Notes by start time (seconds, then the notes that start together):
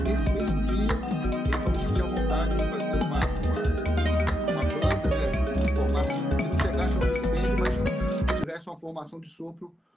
Already playing: C#3 E3 G#3 B3 C#4 D#4 G5
0.05 B1 E5, closed hi-hat
0.19 G#1, closed hi-hat
0.26 G#1 D#3 F#3 G#3 G#4 D#5, kick, closed hi-hat
0.40 F#4, closed hi-hat
0.48 G#1, closed hi-hat, high tom
0.69 F#4, closed hi-hat
0.82 closed hi-hat
0.84 closed hi-hat
0.86 closed hi-hat
0.90 B4, kick, clap
1.03 F#5, closed hi-hat
1.08 closed hi-hat
1.11 closed hi-hat, high tom
1.15 closed hi-hat
1.24 G#1 F#4, closed hi-hat
1.32 D#5, closed hi-hat
1.45 B1, kick, closed hi-hat
1.53 D#5, clap, closed hi-hat
1.66 G#1 F#4, kick, closed hi-hat, high tom
1.74 F#1, closed hi-hat
1.79 closed hi-hat
1.81 closed hi-hat
1.87 G#2, closed hi-hat
1.93 G#1, kick, closed hi-hat
1.95 F#4, closed hi-hat
2.09 closed hi-hat
2.17 G#1 B4, closed hi-hat
2.30 F#5, closed hi-hat
2.38 closed hi-hat
2.51 F#4, closed hi-hat
2.59 D#5, closed hi-hat
2.72 closed hi-hat
2.80 D#5, closed hi-hat
2.93 G#1 F#4
3.01 G#5, closed hi-hat, high tom
3.14 B1 F#5, closed hi-hat
3.22 F#1 B4, kick, clap, closed hi-hat
3.35 D#1, closed hi-hat
3.41 B4, closed hi-hat
3.43 D#2, closed hi-hat
3.48 closed hi-hat
3.50 closed hi-hat
3.56 G#4, closed hi-hat
3.64 D#2 G3 A#3 G4, kick, closed hi-hat
3.78 G4, closed hi-hat
3.86 D#2 D#5, closed hi-hat, claves
3.97 F5, closed hi-hat
4.05 D#5
4.20 G4, closed hi-hat, claves
4.28 kick, clap, closed hi-hat
4.41 closed hi-hat
4.48 G4 D5, closed hi-hat, high tom
4.62 D#2, closed hi-hat, claves
4.70 D5, closed hi-hat
4.82 G2 D#5 G5, kick, closed hi-hat
4.91 clap, closed hi-hat, claves
5.04 D#2 G4, kick, closed hi-hat, high tom
5.11 A#1 C#5 D#5, closed hi-hat
5.25 D#1, closed hi-hat
5.33 C#2 C#3 E3 G#3 B3 C#4 E5, kick, closed hi-hat, claves
5.47 G#4, closed hi-hat
5.55 C#2, closed hi-hat, high tom
5.58 closed hi-hat, high tom
5.61 closed hi-hat, high tom
5.64 closed hi-hat, high tom
5.68 closed hi-hat, claves
5.76 G#4, closed hi-hat
5.89 closed hi-hat
5.91 closed hi-hat
5.93 closed hi-hat
5.95 C#5, closed hi-hat
5.97 closed hi-hat
6.00 closed hi-hat
6.03 closed hi-hat
6.07 G#5, closed hi-hat
6.10 closed hi-hat, claves
6.12 closed hi-hat
6.14 closed hi-hat
6.16 closed hi-hat
6.18 closed hi-hat
6.31 C#2 G#4, closed hi-hat
6.39 E5, high tom, claves
6.52 E2, closed hi-hat
6.60 E5, kick, clap, closed hi-hat
6.73 C#2 G#4, closed hi-hat
6.81 B1, closed hi-hat, claves
6.85 closed hi-hat
6.88 closed hi-hat
6.91 closed hi-hat
6.94 G#1, closed hi-hat
6.99 G#1 F#4 B4, kick, closed hi-hat
7.03 D#3 F#3 G#4, closed hi-hat
7.09 closed hi-hat
7.16 closed hi-hat, claves
7.24 G#1 B4, closed hi-hat, high tom
7.37 F#5, closed hi-hat
7.43 B4, closed hi-hat
7.58 F#4, closed hi-hat, claves
7.66 D#5, kick, clap, closed hi-hat
7.69 kick
7.72 kick
7.76 kick
7.79 kick, closed hi-hat
7.81 kick
7.83 kick
7.85 C#5 D#5, kick, closed hi-hat, high tom, claves
8.00 G#1 F#4, closed hi-hat
8.08 closed hi-hat
8.12 closed hi-hat
8.15 closed hi-hat
8.18 B1, kick, closed hi-hat
8.28 F#4 D#5, clap, closed hi-hat, claves